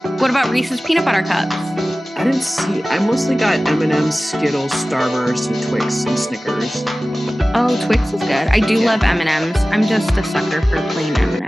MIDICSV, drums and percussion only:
0, 0, Header, 1, 2, 480
1, 0, Start_track
1, 0, Tempo, 535714
1, 880, Time_signature, 4, 2, 24, 8
1, 10210, End_track
2, 0, Start_track
2, 0, Title_t, "Drums"
2, 45, Note_on_c, 9, 42, 43
2, 46, Note_on_c, 9, 54, 24
2, 134, Note_off_c, 9, 42, 0
2, 136, Note_off_c, 9, 54, 0
2, 160, Note_on_c, 9, 46, 91
2, 164, Note_on_c, 9, 54, 91
2, 250, Note_off_c, 9, 46, 0
2, 254, Note_off_c, 9, 54, 0
2, 288, Note_on_c, 9, 42, 63
2, 288, Note_on_c, 9, 54, 34
2, 377, Note_off_c, 9, 42, 0
2, 378, Note_off_c, 9, 54, 0
2, 395, Note_on_c, 9, 39, 107
2, 395, Note_on_c, 9, 54, 52
2, 404, Note_on_c, 9, 42, 56
2, 484, Note_off_c, 9, 39, 0
2, 485, Note_off_c, 9, 54, 0
2, 493, Note_off_c, 9, 42, 0
2, 525, Note_on_c, 9, 42, 39
2, 528, Note_on_c, 9, 54, 26
2, 614, Note_off_c, 9, 42, 0
2, 617, Note_off_c, 9, 54, 0
2, 638, Note_on_c, 9, 54, 84
2, 642, Note_on_c, 9, 46, 94
2, 727, Note_off_c, 9, 54, 0
2, 731, Note_off_c, 9, 46, 0
2, 757, Note_on_c, 9, 42, 64
2, 762, Note_on_c, 9, 54, 39
2, 847, Note_off_c, 9, 42, 0
2, 852, Note_off_c, 9, 54, 0
2, 879, Note_on_c, 9, 54, 53
2, 881, Note_on_c, 9, 42, 62
2, 968, Note_off_c, 9, 54, 0
2, 971, Note_off_c, 9, 42, 0
2, 1001, Note_on_c, 9, 54, 27
2, 1013, Note_on_c, 9, 42, 42
2, 1091, Note_off_c, 9, 54, 0
2, 1103, Note_off_c, 9, 42, 0
2, 1118, Note_on_c, 9, 54, 86
2, 1126, Note_on_c, 9, 46, 100
2, 1208, Note_off_c, 9, 54, 0
2, 1216, Note_off_c, 9, 46, 0
2, 1248, Note_on_c, 9, 54, 39
2, 1252, Note_on_c, 9, 42, 64
2, 1338, Note_off_c, 9, 54, 0
2, 1341, Note_off_c, 9, 42, 0
2, 1356, Note_on_c, 9, 39, 107
2, 1357, Note_on_c, 9, 42, 58
2, 1357, Note_on_c, 9, 54, 44
2, 1445, Note_off_c, 9, 39, 0
2, 1446, Note_off_c, 9, 42, 0
2, 1447, Note_off_c, 9, 54, 0
2, 1490, Note_on_c, 9, 42, 42
2, 1490, Note_on_c, 9, 54, 25
2, 1579, Note_off_c, 9, 54, 0
2, 1580, Note_off_c, 9, 42, 0
2, 1593, Note_on_c, 9, 54, 86
2, 1599, Note_on_c, 9, 46, 90
2, 1683, Note_off_c, 9, 54, 0
2, 1689, Note_off_c, 9, 46, 0
2, 1724, Note_on_c, 9, 42, 68
2, 1730, Note_on_c, 9, 54, 42
2, 1814, Note_off_c, 9, 42, 0
2, 1819, Note_off_c, 9, 54, 0
2, 1835, Note_on_c, 9, 54, 52
2, 1843, Note_on_c, 9, 42, 62
2, 1925, Note_off_c, 9, 54, 0
2, 1932, Note_off_c, 9, 42, 0
2, 1966, Note_on_c, 9, 42, 39
2, 1969, Note_on_c, 9, 54, 26
2, 2056, Note_off_c, 9, 42, 0
2, 2059, Note_off_c, 9, 54, 0
2, 2079, Note_on_c, 9, 46, 94
2, 2084, Note_on_c, 9, 54, 92
2, 2168, Note_off_c, 9, 46, 0
2, 2173, Note_off_c, 9, 54, 0
2, 2206, Note_on_c, 9, 42, 68
2, 2207, Note_on_c, 9, 54, 37
2, 2296, Note_off_c, 9, 42, 0
2, 2296, Note_off_c, 9, 54, 0
2, 2316, Note_on_c, 9, 54, 49
2, 2318, Note_on_c, 9, 39, 120
2, 2323, Note_on_c, 9, 42, 62
2, 2405, Note_off_c, 9, 54, 0
2, 2408, Note_off_c, 9, 39, 0
2, 2413, Note_off_c, 9, 42, 0
2, 2453, Note_on_c, 9, 54, 26
2, 2456, Note_on_c, 9, 42, 45
2, 2542, Note_off_c, 9, 54, 0
2, 2546, Note_off_c, 9, 42, 0
2, 2552, Note_on_c, 9, 54, 91
2, 2563, Note_on_c, 9, 46, 94
2, 2642, Note_off_c, 9, 54, 0
2, 2652, Note_off_c, 9, 46, 0
2, 2683, Note_on_c, 9, 54, 39
2, 2697, Note_on_c, 9, 42, 56
2, 2773, Note_off_c, 9, 54, 0
2, 2786, Note_off_c, 9, 42, 0
2, 2792, Note_on_c, 9, 54, 51
2, 2800, Note_on_c, 9, 42, 56
2, 2881, Note_off_c, 9, 54, 0
2, 2890, Note_off_c, 9, 42, 0
2, 2922, Note_on_c, 9, 54, 28
2, 2928, Note_on_c, 9, 42, 38
2, 3012, Note_off_c, 9, 54, 0
2, 3018, Note_off_c, 9, 42, 0
2, 3032, Note_on_c, 9, 54, 96
2, 3038, Note_on_c, 9, 46, 104
2, 3122, Note_off_c, 9, 54, 0
2, 3128, Note_off_c, 9, 46, 0
2, 3163, Note_on_c, 9, 42, 57
2, 3169, Note_on_c, 9, 54, 37
2, 3252, Note_off_c, 9, 42, 0
2, 3259, Note_off_c, 9, 54, 0
2, 3277, Note_on_c, 9, 54, 56
2, 3279, Note_on_c, 9, 42, 58
2, 3283, Note_on_c, 9, 39, 116
2, 3366, Note_off_c, 9, 54, 0
2, 3369, Note_off_c, 9, 42, 0
2, 3373, Note_off_c, 9, 39, 0
2, 3399, Note_on_c, 9, 54, 25
2, 3405, Note_on_c, 9, 42, 45
2, 3489, Note_off_c, 9, 54, 0
2, 3494, Note_off_c, 9, 42, 0
2, 3513, Note_on_c, 9, 54, 85
2, 3518, Note_on_c, 9, 46, 99
2, 3603, Note_off_c, 9, 54, 0
2, 3607, Note_off_c, 9, 46, 0
2, 3644, Note_on_c, 9, 42, 62
2, 3644, Note_on_c, 9, 54, 39
2, 3734, Note_off_c, 9, 42, 0
2, 3734, Note_off_c, 9, 54, 0
2, 3756, Note_on_c, 9, 42, 58
2, 3758, Note_on_c, 9, 54, 57
2, 3846, Note_off_c, 9, 42, 0
2, 3847, Note_off_c, 9, 54, 0
2, 3883, Note_on_c, 9, 42, 43
2, 3890, Note_on_c, 9, 54, 25
2, 3973, Note_off_c, 9, 42, 0
2, 3979, Note_off_c, 9, 54, 0
2, 3991, Note_on_c, 9, 54, 87
2, 3994, Note_on_c, 9, 46, 98
2, 4081, Note_off_c, 9, 54, 0
2, 4084, Note_off_c, 9, 46, 0
2, 4124, Note_on_c, 9, 42, 67
2, 4127, Note_on_c, 9, 54, 38
2, 4214, Note_off_c, 9, 42, 0
2, 4216, Note_off_c, 9, 54, 0
2, 4229, Note_on_c, 9, 39, 116
2, 4232, Note_on_c, 9, 54, 49
2, 4240, Note_on_c, 9, 42, 61
2, 4319, Note_off_c, 9, 39, 0
2, 4322, Note_off_c, 9, 54, 0
2, 4330, Note_off_c, 9, 42, 0
2, 4361, Note_on_c, 9, 42, 44
2, 4364, Note_on_c, 9, 54, 26
2, 4450, Note_off_c, 9, 42, 0
2, 4454, Note_off_c, 9, 54, 0
2, 4481, Note_on_c, 9, 46, 102
2, 4483, Note_on_c, 9, 54, 84
2, 4570, Note_off_c, 9, 46, 0
2, 4573, Note_off_c, 9, 54, 0
2, 4602, Note_on_c, 9, 42, 57
2, 4602, Note_on_c, 9, 54, 36
2, 4692, Note_off_c, 9, 42, 0
2, 4692, Note_off_c, 9, 54, 0
2, 4715, Note_on_c, 9, 54, 49
2, 4721, Note_on_c, 9, 42, 65
2, 4804, Note_off_c, 9, 54, 0
2, 4811, Note_off_c, 9, 42, 0
2, 4844, Note_on_c, 9, 54, 25
2, 4849, Note_on_c, 9, 42, 43
2, 4934, Note_off_c, 9, 54, 0
2, 4939, Note_off_c, 9, 42, 0
2, 4956, Note_on_c, 9, 54, 88
2, 4965, Note_on_c, 9, 46, 99
2, 5046, Note_off_c, 9, 54, 0
2, 5055, Note_off_c, 9, 46, 0
2, 5084, Note_on_c, 9, 54, 34
2, 5085, Note_on_c, 9, 42, 56
2, 5174, Note_off_c, 9, 54, 0
2, 5175, Note_off_c, 9, 42, 0
2, 5192, Note_on_c, 9, 54, 47
2, 5199, Note_on_c, 9, 42, 62
2, 5205, Note_on_c, 9, 39, 103
2, 5282, Note_off_c, 9, 54, 0
2, 5288, Note_off_c, 9, 42, 0
2, 5295, Note_off_c, 9, 39, 0
2, 5329, Note_on_c, 9, 54, 26
2, 5338, Note_on_c, 9, 42, 45
2, 5419, Note_off_c, 9, 54, 0
2, 5428, Note_off_c, 9, 42, 0
2, 5441, Note_on_c, 9, 54, 88
2, 5443, Note_on_c, 9, 46, 101
2, 5531, Note_off_c, 9, 54, 0
2, 5533, Note_off_c, 9, 46, 0
2, 5565, Note_on_c, 9, 54, 39
2, 5568, Note_on_c, 9, 42, 59
2, 5655, Note_off_c, 9, 54, 0
2, 5658, Note_off_c, 9, 42, 0
2, 5678, Note_on_c, 9, 54, 53
2, 5681, Note_on_c, 9, 42, 57
2, 5768, Note_off_c, 9, 54, 0
2, 5771, Note_off_c, 9, 42, 0
2, 5808, Note_on_c, 9, 54, 28
2, 5810, Note_on_c, 9, 42, 42
2, 5897, Note_off_c, 9, 54, 0
2, 5900, Note_off_c, 9, 42, 0
2, 5914, Note_on_c, 9, 54, 93
2, 5922, Note_on_c, 9, 46, 118
2, 6003, Note_off_c, 9, 54, 0
2, 6011, Note_off_c, 9, 46, 0
2, 6046, Note_on_c, 9, 54, 38
2, 6048, Note_on_c, 9, 42, 62
2, 6136, Note_off_c, 9, 54, 0
2, 6138, Note_off_c, 9, 42, 0
2, 6160, Note_on_c, 9, 54, 50
2, 6162, Note_on_c, 9, 39, 113
2, 6167, Note_on_c, 9, 42, 62
2, 6249, Note_off_c, 9, 54, 0
2, 6251, Note_off_c, 9, 39, 0
2, 6256, Note_off_c, 9, 42, 0
2, 6286, Note_on_c, 9, 42, 43
2, 6291, Note_on_c, 9, 54, 25
2, 6376, Note_off_c, 9, 42, 0
2, 6381, Note_off_c, 9, 54, 0
2, 6402, Note_on_c, 9, 46, 92
2, 6403, Note_on_c, 9, 54, 99
2, 6492, Note_off_c, 9, 46, 0
2, 6493, Note_off_c, 9, 54, 0
2, 6523, Note_on_c, 9, 54, 36
2, 6532, Note_on_c, 9, 42, 59
2, 6613, Note_off_c, 9, 54, 0
2, 6622, Note_off_c, 9, 42, 0
2, 6638, Note_on_c, 9, 36, 106
2, 6644, Note_on_c, 9, 54, 52
2, 6646, Note_on_c, 9, 42, 62
2, 6728, Note_off_c, 9, 36, 0
2, 6734, Note_off_c, 9, 54, 0
2, 6736, Note_off_c, 9, 42, 0
2, 6770, Note_on_c, 9, 54, 24
2, 6773, Note_on_c, 9, 42, 43
2, 6860, Note_off_c, 9, 54, 0
2, 6862, Note_off_c, 9, 42, 0
2, 6881, Note_on_c, 9, 46, 108
2, 6882, Note_on_c, 9, 54, 83
2, 6971, Note_off_c, 9, 46, 0
2, 6972, Note_off_c, 9, 54, 0
2, 7007, Note_on_c, 9, 54, 36
2, 7009, Note_on_c, 9, 42, 65
2, 7097, Note_off_c, 9, 54, 0
2, 7099, Note_off_c, 9, 42, 0
2, 7110, Note_on_c, 9, 39, 108
2, 7115, Note_on_c, 9, 54, 54
2, 7116, Note_on_c, 9, 42, 59
2, 7117, Note_on_c, 9, 36, 123
2, 7200, Note_off_c, 9, 39, 0
2, 7204, Note_off_c, 9, 54, 0
2, 7205, Note_off_c, 9, 42, 0
2, 7206, Note_off_c, 9, 36, 0
2, 7247, Note_on_c, 9, 42, 44
2, 7249, Note_on_c, 9, 54, 26
2, 7336, Note_off_c, 9, 42, 0
2, 7338, Note_off_c, 9, 54, 0
2, 7355, Note_on_c, 9, 46, 94
2, 7356, Note_on_c, 9, 54, 93
2, 7444, Note_off_c, 9, 46, 0
2, 7446, Note_off_c, 9, 54, 0
2, 7480, Note_on_c, 9, 37, 59
2, 7484, Note_on_c, 9, 54, 38
2, 7493, Note_on_c, 9, 42, 57
2, 7570, Note_off_c, 9, 37, 0
2, 7573, Note_off_c, 9, 54, 0
2, 7583, Note_off_c, 9, 42, 0
2, 7597, Note_on_c, 9, 42, 63
2, 7599, Note_on_c, 9, 36, 110
2, 7601, Note_on_c, 9, 54, 50
2, 7687, Note_off_c, 9, 42, 0
2, 7689, Note_off_c, 9, 36, 0
2, 7690, Note_off_c, 9, 54, 0
2, 7725, Note_on_c, 9, 37, 62
2, 7726, Note_on_c, 9, 54, 25
2, 7730, Note_on_c, 9, 42, 43
2, 7815, Note_off_c, 9, 37, 0
2, 7815, Note_off_c, 9, 54, 0
2, 7820, Note_off_c, 9, 42, 0
2, 7839, Note_on_c, 9, 46, 108
2, 7852, Note_on_c, 9, 54, 83
2, 7929, Note_off_c, 9, 46, 0
2, 7941, Note_off_c, 9, 54, 0
2, 7970, Note_on_c, 9, 42, 58
2, 7971, Note_on_c, 9, 54, 37
2, 8060, Note_off_c, 9, 42, 0
2, 8061, Note_off_c, 9, 54, 0
2, 8077, Note_on_c, 9, 39, 100
2, 8078, Note_on_c, 9, 36, 109
2, 8078, Note_on_c, 9, 42, 64
2, 8078, Note_on_c, 9, 54, 49
2, 8167, Note_off_c, 9, 36, 0
2, 8167, Note_off_c, 9, 39, 0
2, 8167, Note_off_c, 9, 42, 0
2, 8167, Note_off_c, 9, 54, 0
2, 8206, Note_on_c, 9, 54, 25
2, 8212, Note_on_c, 9, 42, 41
2, 8295, Note_off_c, 9, 54, 0
2, 8301, Note_off_c, 9, 42, 0
2, 8319, Note_on_c, 9, 46, 99
2, 8320, Note_on_c, 9, 54, 83
2, 8409, Note_off_c, 9, 46, 0
2, 8409, Note_off_c, 9, 54, 0
2, 8446, Note_on_c, 9, 42, 61
2, 8448, Note_on_c, 9, 54, 40
2, 8535, Note_off_c, 9, 42, 0
2, 8537, Note_off_c, 9, 54, 0
2, 8559, Note_on_c, 9, 42, 63
2, 8560, Note_on_c, 9, 54, 53
2, 8561, Note_on_c, 9, 36, 124
2, 8649, Note_off_c, 9, 42, 0
2, 8649, Note_off_c, 9, 54, 0
2, 8651, Note_off_c, 9, 36, 0
2, 8687, Note_on_c, 9, 54, 24
2, 8690, Note_on_c, 9, 42, 41
2, 8777, Note_off_c, 9, 54, 0
2, 8779, Note_off_c, 9, 42, 0
2, 8797, Note_on_c, 9, 54, 83
2, 8801, Note_on_c, 9, 46, 93
2, 8887, Note_off_c, 9, 54, 0
2, 8891, Note_off_c, 9, 46, 0
2, 8927, Note_on_c, 9, 42, 64
2, 8927, Note_on_c, 9, 54, 35
2, 9016, Note_off_c, 9, 42, 0
2, 9016, Note_off_c, 9, 54, 0
2, 9039, Note_on_c, 9, 39, 104
2, 9039, Note_on_c, 9, 42, 60
2, 9043, Note_on_c, 9, 54, 47
2, 9044, Note_on_c, 9, 36, 108
2, 9128, Note_off_c, 9, 42, 0
2, 9129, Note_off_c, 9, 39, 0
2, 9132, Note_off_c, 9, 54, 0
2, 9134, Note_off_c, 9, 36, 0
2, 9167, Note_on_c, 9, 42, 40
2, 9171, Note_on_c, 9, 37, 67
2, 9178, Note_on_c, 9, 54, 27
2, 9257, Note_off_c, 9, 42, 0
2, 9261, Note_off_c, 9, 37, 0
2, 9267, Note_off_c, 9, 54, 0
2, 9281, Note_on_c, 9, 46, 100
2, 9281, Note_on_c, 9, 54, 80
2, 9371, Note_off_c, 9, 46, 0
2, 9371, Note_off_c, 9, 54, 0
2, 9413, Note_on_c, 9, 42, 60
2, 9413, Note_on_c, 9, 54, 36
2, 9414, Note_on_c, 9, 37, 67
2, 9503, Note_off_c, 9, 37, 0
2, 9503, Note_off_c, 9, 42, 0
2, 9503, Note_off_c, 9, 54, 0
2, 9520, Note_on_c, 9, 54, 51
2, 9523, Note_on_c, 9, 36, 120
2, 9523, Note_on_c, 9, 42, 61
2, 9610, Note_off_c, 9, 54, 0
2, 9612, Note_off_c, 9, 36, 0
2, 9612, Note_off_c, 9, 42, 0
2, 9652, Note_on_c, 9, 54, 26
2, 9654, Note_on_c, 9, 42, 46
2, 9741, Note_off_c, 9, 54, 0
2, 9743, Note_off_c, 9, 42, 0
2, 9759, Note_on_c, 9, 54, 83
2, 9761, Note_on_c, 9, 46, 109
2, 9764, Note_on_c, 9, 37, 76
2, 9848, Note_off_c, 9, 54, 0
2, 9851, Note_off_c, 9, 46, 0
2, 9854, Note_off_c, 9, 37, 0
2, 9896, Note_on_c, 9, 42, 61
2, 9899, Note_on_c, 9, 54, 36
2, 9985, Note_off_c, 9, 42, 0
2, 9989, Note_off_c, 9, 54, 0
2, 9998, Note_on_c, 9, 39, 108
2, 10006, Note_on_c, 9, 36, 121
2, 10006, Note_on_c, 9, 42, 67
2, 10006, Note_on_c, 9, 54, 46
2, 10088, Note_off_c, 9, 39, 0
2, 10095, Note_off_c, 9, 36, 0
2, 10096, Note_off_c, 9, 42, 0
2, 10096, Note_off_c, 9, 54, 0
2, 10133, Note_on_c, 9, 54, 23
2, 10134, Note_on_c, 9, 42, 46
2, 10210, Note_off_c, 9, 42, 0
2, 10210, Note_off_c, 9, 54, 0
2, 10210, End_track
0, 0, End_of_file